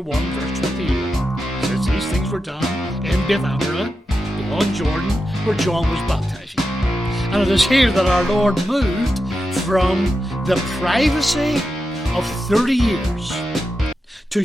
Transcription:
0.12 C2 C3 G3 C4, kick, closed hi-hat
0.39 snare
0.63 snare, closed hi-hat
0.87 F2 F3 C4 F4, kick
1.13 C2 C3 G3, kick, closed hi-hat
1.37 C2 C3 G3 C4, snare
1.62 C2 C3 G3, snare, closed hi-hat
1.86 D#2 D#3 A#3 D#4, kick
2.11 C2 C3 G3, kick, closed hi-hat
2.60 F2 F3 C4 F4, snare, closed hi-hat
2.85 C2 C3 G3
3.09 C2 C3 G3 C4, kick, closed hi-hat
3.35 C2 C3 G3
3.59 F2 F3 C4 F4, snare, closed hi-hat
3.85 muted picked electric bass stroke, muted overdriven electric guitar stroke
4.09 G#1 G#2 D#3 G#3, kick, closed hi-hat
4.24 snare
4.60 snare, closed hi-hat
4.84 C2 C3 G3 C4, kick
5.09 G#1 G#2 D#3, kick, closed hi-hat
5.34 G#1 G#2 D#3 G#3, snare
5.58 G#1 G#2 D#3, snare, closed hi-hat
5.83 A#1 A#2 F3 A#3, kick
6.08 G#1 G#2 D#3, kick, closed hi-hat
6.21 snare
6.33 snare
6.58 C2 C3 G3 C4, snare, closed hi-hat
6.83 A#1 A#2 F3 A#3, kick
7.07 kick
7.20 kick
7.32 F2 F3 C4 F4
7.45 kick
7.57 C2 C3 G3 C4, kick
7.82 F2 F3 C4 F4, kick
7.95 snare
8.06 C2 C3 G3 C4, kick, crash
8.32 C2 C3 G3
8.57 snare, closed hi-hat
8.81 D#2 D#3 A#3 D#4, kick
9.06 C2 C3 G3, kick, closed hi-hat
9.30 F#2 F#3 C#4 F#4
9.55 C2 C3 G3, snare, closed hi-hat
9.80 F2 F3 C4 F4, kick
10.06 C2 C3 G3, kick, closed hi-hat
10.31 C2 C3 G3
10.44 snare
10.54 C2 C3 G3 C4, snare, closed hi-hat
11.05 A#1 A#2 F3 A#3, kick, closed hi-hat
11.55 D#2 D#3 A#3 D#4, snare, closed hi-hat
11.94 snare
12.05 A#1 A#2 F3 A#3, kick, closed hi-hat
12.30 A#1 A#2 F3, snare
12.55 snare, closed hi-hat
12.79 C2 C3 G3 C4, kick
13.04 A#1 A#2 F3, kick, closed hi-hat
13.30 D#2 D#3 A#3 D#4
13.55 A#1 A#2 F3, snare, closed hi-hat
13.80 D#2 D#3 A#3 D#4, kick

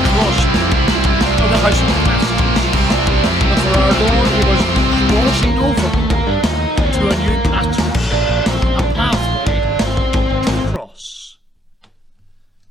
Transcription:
0.05 C2 C3 G3 C4 G4 G5, kick, crash, ride
0.21 C2 C3 G3 C4 F4 F5, snare
0.38 C2 C3 G3 C4 E4 E5, kick, ride
0.54 F2 C3 G3 C4, snare
0.71 C2 C3 G3 C4 E4, kick, ride
0.76 E5
0.88 C2 C3 G3 C4, snare
1.04 C2 C3 G3 C4, kick, ride
1.21 C2 C3 G3 C4 D4 D5, snare
1.38 A#1 A#2 F3 A#3, kick, ride
1.55 A#1 A#2 F3 A#3, snare
1.72 A#1 A#2 F3 A#3 C4 C5, kick, ride
1.88 D2 A#2 F3 A#3 A#4, snare
2.05 A#1 A#2 F3 A#3, kick, ride
2.21 A#1 A#2 F3 A#3, snare
2.38 A#1 A#2 F3 A#3, kick, ride
2.55 B1 A#2 F3 A#3, snare
2.73 C2 C3 G3 C4, kick, crash
2.90 C2 C3 G3 C4 D4 D5, snare
3.07 C2 C3 G3 C4, kick, ride
3.24 F2 C3 G3 C4 E4, snare
3.28 E5
3.41 C2 C3 G3 C4, kick, ride
3.57 C2 C3 G3 C4, snare
3.74 C2 C3 G3 C4, kick, ride
3.79 C5
3.91 C2 C3 G3 C4, snare
4.02 A#3 A#4
4.07 C2 C3 G3 C4, kick, ride
4.12 C4 C5
4.25 C2 C3 G3 C4, snare
4.32 C5
4.42 C2 C3 G3 C4, kick, ride
4.59 F2 C3 G3 C4, snare
4.75 C2 C3 G3 C4, kick, snare
4.92 C2 C3 G3 C4
5.08 C2 C3 G3 C4, kick, snare
5.25 C2 C3 G3 C4, snare
5.43 D#2 A#3 A#4, kick, ride
5.60 D#2
5.77 D#2 A3 A4, snare, ride
5.93 D#2, kick
6.10 D#2 A#3 A#4, kick, ride
6.27 G2 D4 D5
6.43 D#2 D#4 D#5, snare, ride
6.77 D#2 C4 C5, kick, ride
6.94 D#2
7.10 D#2 A#3 A#4, snare, ride
7.28 kick
7.45 D#2, kick, ride
7.61 D#2
7.78 D#2, snare, ride
7.94 A#1, kick, crash
8.12 A#1 D4 D5
8.29 A#1
8.46 A#1 C4 C5, snare, ride
8.62 A#1, kick
8.79 A#1 D4 D5, kick, ride
8.95 D2 E4 E5
9.12 A#1 F4 F5, snare, ride
9.46 G#1 D4 D5, kick, ride
9.63 G#1
9.79 G#1 C4 C5, snare, ride
9.97 kick
10.13 G#1, kick, ride
10.30 G#1
10.47 G#1, snare, ride
10.64 G#1

